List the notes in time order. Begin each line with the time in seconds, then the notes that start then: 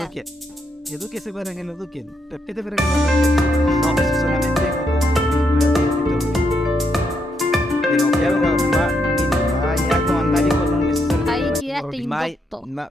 Already playing: D4 D5
0.27 cabasa
0.41 cabasa
0.57 cabasa
0.86 cabasa
1.01 cabasa
1.16 cabasa
1.46 cabasa
2.78 D2 C4 D5 A5, kick, open hi-hat, crash, cabasa
2.94 D4, cabasa
3.08 C5
3.24 open hi-hat, cabasa
3.38 kick, snare, open hi-hat, cabasa
3.53 cabasa
3.67 A1 F4
3.83 C4, open hi-hat, cabasa
3.97 C5 D5, kick, open hi-hat, cabasa
4.13 C5, cabasa
4.27 C4
4.42 open hi-hat, cabasa
4.56 D5, kick, snare, open hi-hat, cabasa
4.72 cabasa
4.86 D2 A4
5.01 C4, open hi-hat, cabasa
5.16 A4, kick, open hi-hat, cabasa
5.31 D4, cabasa
5.61 D5, open hi-hat, cabasa
5.75 F4, kick, snare, open hi-hat, cabasa
5.91 cabasa
6.05 A1 A4
6.21 open hi-hat, cabasa
6.35 F4, kick, open hi-hat, cabasa
6.51 A4, cabasa
6.65 D5
6.80 open hi-hat, cabasa
6.95 kick, snare, open hi-hat, cabasa
7.10 cabasa
7.39 F4, open hi-hat, cabasa
7.54 D5, kick, open hi-hat, cabasa
7.70 D4, cabasa
7.84 C5
7.99 open hi-hat, cabasa
8.13 kick, snare, open hi-hat, cabasa
8.29 cabasa
8.43 G1 F4
8.59 C4, open hi-hat, cabasa
8.73 G1 C5 D5, kick, open hi-hat, cabasa
8.88 C5, cabasa
9.04 C4
9.18 C2, open hi-hat, cabasa
9.32 D5, kick, snare, open hi-hat, cabasa
9.48 cabasa
9.63 A4
9.77 C4, open hi-hat, cabasa
9.91 A1 A4, kick, open hi-hat, cabasa
10.07 D4, cabasa
10.36 D5, open hi-hat, cabasa
10.51 E4, kick, snare, open hi-hat, cabasa
10.66 cabasa
10.81 E1 A4
10.96 open hi-hat, cabasa
11.10 E4, kick, open hi-hat, cabasa
11.26 A4, cabasa
11.40 E1 D5
11.55 open hi-hat, cabasa